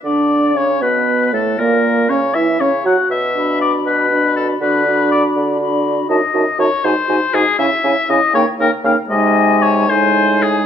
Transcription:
X:1
M:6/8
L:1/8
Q:3/8=80
K:Bm
V:1 name="Flute"
d2 c B2 A | ^A2 c e c f | z b3 b2 | b b3 b2 |
[K:G#phr] a a a g g g | g g g =g g g | g3 g3 |]
V:2 name="Oboe"
d2 c B2 A | ^A2 c e c f | e2 d B2 A | B2 d z3 |
[K:G#phr] d2 c ^B2 G | e2 d c ^A ^e | d2 c ^B2 G |]
V:3 name="Clarinet"
D2 C B,2 A, | ^A,2 C E C F | z F3 F2 | F F3 F2 |
[K:G#phr] F F F F F F | E E E D D D | D3 D3 |]
V:4 name="French horn"
D2 C B,2 A, | ^A,2 C E C F | z D3 D2 | D D3 D2 |
[K:G#phr] D D D D D D | C C C ^A, A, A, | G,3 G,3 |]
V:5 name="Bassoon" clef=bass
D,2 C, B,,2 A,, | ^A,,2 C, E, C, F, | B,,3 B,,3 | D,3 D,3 |
[K:G#phr] F,, F,, F,, G,, G,, G,, | C, C, C, C, C, C, | ^B,,3 A,,3 |]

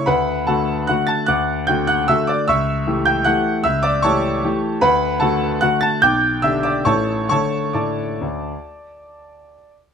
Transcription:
X:1
M:3/4
L:1/8
Q:1/4=148
K:D
V:1 name="Grand piano"
[Bfb]2 [Afa]2 [ff'] [aa'] | [fd'f']2 [gg'] [ff'] [ee'] [dd'] | [ec'e']3 [gg'] [ff']2 | [ee'] [dd'] [cac']4 |
[Bfb]2 [Afa]2 [ff'] [aa'] | [gd'g']2 [ee'] [dd'] [cac']2 | [cac']2 [dad']4- | [dad']4- [dad'] z |]
V:2 name="Grand piano"
D,,2 [D,A,F]2 [D,A,F]2 | D,,2 [D,A,F]2 [D,A,F]2 | C,,2 [E,A,G]2 [E,A,G]2 | C,,2 [E,A,G]2 [E,A,G]2 |
D,,2 [D,A,F]2 [D,A,F]2 | B,,,2 [D,DG]2 [A,,,E,A,A]2 | [D,A,A]2 A,,2 D,,2 | z6 |]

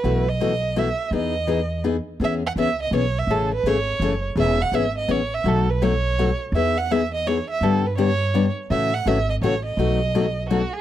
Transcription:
X:1
M:3/4
L:1/16
Q:"Swing" 1/4=166
K:E
V:1 name="Violin"
B2 d6 e4 | d8 z4 | e2 f2 e2 d2 c2 e2 | A2 B2 c6 z2 |
e2 f2 e2 d2 c2 e2 | A2 B2 c6 z2 | e2 f2 e2 d2 c2 e2 | A2 B2 c6 z2 |
e2 f2 e2 d2 c2 d2- | d8 F2 G2 |]
V:2 name="Steel-string acoustic guitar"
[B,,E,A,EF]2 z2 [B,,E,A,EF] z3 [B,,E,A,EF] z3 | [E,B,DG]2 z2 [E,B,DG] z3 [E,B,DG] z3 | [E,B,CG]2 z2 [E,B,CG] z3 [E,B,CG] z3 | [C,E,A,CG]2 z2 [C,E,A,CG] z3 [C,E,A,CG] z3 |
[E,B,CG]2 z2 [E,B,CG] z3 [E,B,CG] z3 | [B,,F,A,DF]2 z2 [B,,F,A,DF] z3 [B,,F,A,DF] z3 | [E,B,DG]2 z2 [E,B,DG] z3 [E,B,DG] z3 | [=D,=G,B,=D=G]2 z2 [D,G,B,DG] z3 [D,G,B,DG] z3 |
[C,E,A,CF]2 z2 [C,E,A,CF] z3 [C,E,A,CF] z3 | [B,,F,A,DF]2 z2 [B,,F,A,DF] z3 [B,,F,A,DF] z3 |]
V:3 name="Upright bass" clef=bass
B,,,12 | E,,12 | E,,4 C,,4 B,,,4 | A,,,4 G,,,4 F,,,4 |
E,,,4 G,,,4 A,,,4 | B,,,12 | E,,12 | =G,,12 |
A,,4 G,,,4 A,,,4 | B,,,12 |]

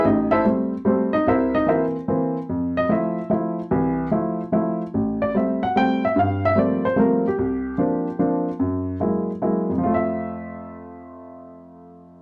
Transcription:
X:1
M:3/4
L:1/8
Q:"Swing" 1/4=147
K:F
V:1 name="Grand piano"
[_E_e] [=EAc=e] z2 [GAc] [_E_e] | [EBce] [_E_e] [=EBc=e] z3 | z _e =e2 z2 | z6 |
z d e _g =g e | f e d c B G- | G4 z2 | z6 |
[F,,F,A,Fe]6- | [F,,F,A,Fe]6 |]
V:2 name="Grand piano"
A,,,2 [G,A,C] z [G,A,C] z | C,,2 [E,B,C] z [E,B,C] z | F,,2 [F,A,E] z [F,A,E] z | [C,,E,]2 [F,A,E] z [F,A,E] z |
A,,,2 [G,A,C] z [G,A,C] z | G,,2 [F,G,A,B,C] z [F,G,A,B,C] z | C,,2 [F,B,CD] z [F,B,CD] z | _G,,2 [_G,_A,B,_F] z [G,A,B,F] z |
z6 | z6 |]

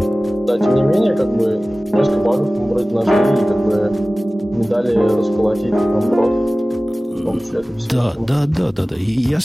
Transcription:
X:1
M:4/4
L:1/16
Q:"Swing 16ths" 1/4=79
K:Bbdor
V:1 name="Reed electric piano"
[A,EFGc]3 [A,EFGe]6 z [A,EFG=d]4- [A,EFGd] z | [G,A,EFG=d]6- [G,A,EFGd] z3 [A,EFGc]4 [A,EFGe]2 | [B,DFAc]16 |]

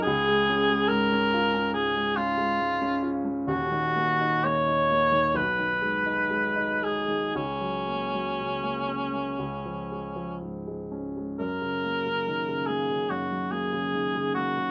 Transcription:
X:1
M:4/4
L:1/16
Q:1/4=67
K:F#
V:1 name="Cor anglais"
G4 A4 G2 E4 z2 | F4 c4 B6 G2 | C12 z4 | A6 G2 F2 G4 F2 |]
V:2 name="Grand piano" clef=bass
C,, G, C G, G,, C E C G,, G, C G, G,, C E C | [D,,,D,,] D, A, D A, D A, D, B,,, D, G, D G, D G, D, | C,, F, A, F, C, A, C A, C,, E, G, E, G,, G, C G, | F,, C, A, C, D, C, A, C, F,, F, A, C, D, C, A, C, |]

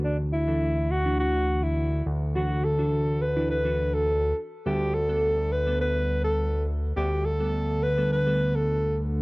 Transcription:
X:1
M:4/4
L:1/16
Q:1/4=104
K:G
V:1 name="Alto saxophone"
D2 E4 F2 F3 E3 z2 | F2 A4 B2 B3 A3 z2 | G2 A4 B2 B3 A3 z2 | G2 A4 B2 B3 A3 z2 |]
V:2 name="Synth keys"
[E,DF]2 z [E,DA]3 z [E,DE]6 z3 | [E,DF]2 z [E,DF]3 z [E,DE] z [E,DF]4- [E,DF] z2 | [G,B,A]2 z [G,B,A]3 z [G,B,A]6 z3 | [G,B,F]2 z [G,B,A]3 z [G,B,A] z [G,B,A]4- [G,B,A] z2 |]
V:3 name="Analog synth bass" clef=bass
D,,12- D,,2 D,,2- | D,,12- D,,2 z2 | D,,16 | D,,16 |]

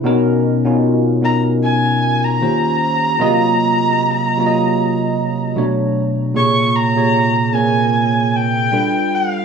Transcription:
X:1
M:4/4
L:1/16
Q:"Swing 16ths" 1/4=76
K:Bbm
V:1 name="Erhu"
z6 ^a2 _a3 ^a4- a- | ^a12 z4 | d'2 b4 a4 =g4 f2 |]
V:2 name="Tine electric piano"
[=B,,=B,^C^D^A]2 z [B,,B,CDF]2 z [B,,B,CDA]6 [E,_B,_DF=G=c]3 z | [C,G,B,Fe]4- [C,G,B,Fe] z [C,G,B,Fde]6 [=B,,^F,=A,=D_d]3 z | [B,,C,B,Ad]2 z [B,,C,B,Ad]2 z [B,,B,CAB]6 [=G,=DF=A=B]3 z |]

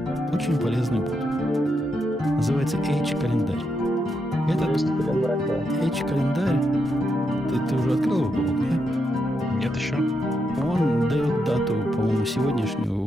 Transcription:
X:1
M:4/4
L:1/16
Q:1/4=112
K:Eblyd
V:1 name="Soft synth lead"
C8- C2 D4 z2 | D3 D D3 E D2 F6 | E6 G2 G2 D4 z2 | D3 D D3 E6- E D2 |
C4 C4 z2 E4 z2 | B3 A2 B3 G4 G F E2 |]
V:2 name="Steel-string acoustic guitar"
D,2 A,2 F2 A,2 C2 A,2 F2 A,2 | E,2 B,2 G,2 B,4 B,2 G,2 B,2 | E,2 B,2 G,2 B,2 D2 B,2 G,2 B,2 | C,2 B,2 G,2 B,2 E2 B,2 G,2 B,2 |
C,2 B,2 G,2 B,2 E2 B,2 G,2 B,2 | E,2 B,2 G,2 B,4 B,2 G,2 B,2 |]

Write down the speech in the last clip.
Очень полезный бот. Называется H-календарь. Этот Есть календарь, да. H-календарь. Ты, ты уже открыл его, Бобук, нет? Нет еще. Он дает дату, по-моему, сегодняшнюю